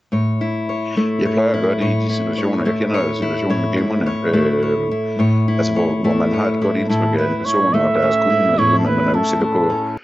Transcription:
0.12 A2 C#5
0.41 E4
0.69 C#5
0.97 A3 E4
1.25 C#5
1.54 E4
1.81 A2 C#5
2.10 E4
2.38 C#5
2.65 A3 E4
2.94 C#5
3.22 E4
3.50 A2 C#5
3.78 E4
4.06 C#5
4.33 A3 E4
4.63 C#5
4.91 E4
5.19 A2 C#5
5.48 E4
5.76 C#5
6.04 A3 E4
6.33 C#5
6.62 E4
6.88 A2 E4 A4
7.16 E4 B4
7.38 B4
7.45 E4 C#5
7.74 A3 E5
8.02 C#4
8.30 E4
8.58 A2 E4 C#5
8.79 A4
8.86 E4 B4
9.14 E4 A4
9.41 A3 A4
9.70 C#4

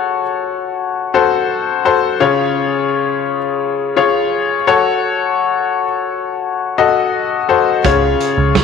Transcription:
Already playing: F#4 A4 C#5
1.14 F#4 A4 C5
1.85 F#4 A4 C5
2.20 C#3 F4 G#4 C#5
3.96 F4 G#4 C#5
4.67 F#4 A4 C#5
6.78 F#4 A4 D#5
7.49 F#4 A4 C5
7.84 C#2 C#3 F4 G#4 C#5, kick, closed hi-hat
8.20 closed hi-hat
8.38 C#2
8.55 C#2, kick, snare, closed hi-hat

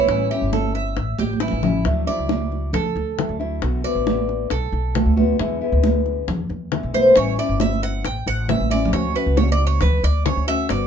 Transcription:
Already playing: E4 C#5
0.08 A1 E3 G3 C#4 E4, high bongo
0.30 G3 C#4 E4 G4, high conga
0.41 G1
0.53 A4, high bongo, high conga
0.75 E5, high bongo, high conga
0.96 A1, muted nylon-string guitar stroke, high bongo, high conga
1.18 A1 G4, high bongo, high conga
1.33 high conga
1.40 E3 G3 C#4 E4, high bongo
1.48 low conga
1.53 A1
1.62 G3 C#4 E4, low bongo, low conga
1.85 D2 D3 F#3 A3 D4 E4, high bongo, high conga
2.06 F#3 A3 D4 E4 D5, high conga
2.19 C#2
2.29 high bongo, high conga
2.52 high bongo, high conga
2.73 D2 A4, muted nylon-string guitar stroke, high bongo, high conga, low conga
2.96 D2, high bongo, high conga
3.18 F#3 A3 D4 E4, high bongo, low bongo, high conga
3.29 D2
3.39 F#3 A3 D4 E4, high bongo
3.62 B1 B2 D3 A3 B3 F#4, high bongo, high conga
3.84 D3 A3 B3 F#4 D5, high conga
3.95 A1
4.07 high bongo, high conga
4.29 high bongo, high conga
4.50 B1 A4, muted nylon-string guitar stroke, high bongo, high conga
4.72 B1, high bongo, high conga
4.94 D3 A3 B3 F#4, high bongo, low bongo, high conga
5.06 D2
5.16 D3 A3 B3 F#4, high bongo, high conga
5.38 E2 B2 D3 G#3 B3 E4, high bongo
5.61 D3 G#3 B3 E4, high conga
5.72 D2
5.83 high bongo, high conga
6.06 high bongo, high conga
6.28 E2, muted nylon-string guitar stroke, high bongo, high conga, low conga
6.50 E2, high bongo, high conga
6.71 D3 G#3 B3 E4, high bongo, low bongo, high conga
6.83 B1
6.93 D3 G#3 B3 E4 C5, high bongo, high conga
7.16 A1 E3 G3 C#4 E4 C#5, high bongo, high conga
7.38 G3 C#4 E4 D5, high conga
7.49 G1
7.60 E5, high bongo, high conga
7.82 F#5, high bongo, high conga
8.04 A1 G5, muted nylon-string guitar stroke, high bongo, high conga
8.26 A1 F#5, high bongo, high conga
8.48 E3 G3 C#4 E4 E5, high bongo, low bongo, high conga
8.60 A1
8.70 G3 C#4 E4 D5, high bongo, high conga
8.85 low conga
8.92 D2 D3 A3 C#4 F#4 C#5, high bongo, high conga
9.14 A3 C#4 F#4 B4, high conga
9.26 C#2
9.37 C#5, high bongo, high conga
9.52 D5
9.59 high bongo, high conga
9.67 C#5
9.81 D2 B4, muted nylon-string guitar stroke, high bongo, high conga, low conga
10.03 D2 D5, high bongo, high conga
10.25 D3 A3 C#4 F#4 C#5, high bongo, low bongo, high conga
10.37 D2
10.47 A3 C#4 F#4 E5, high bongo
10.69 G1 G3 B3 F#4 D5, high bongo, high conga

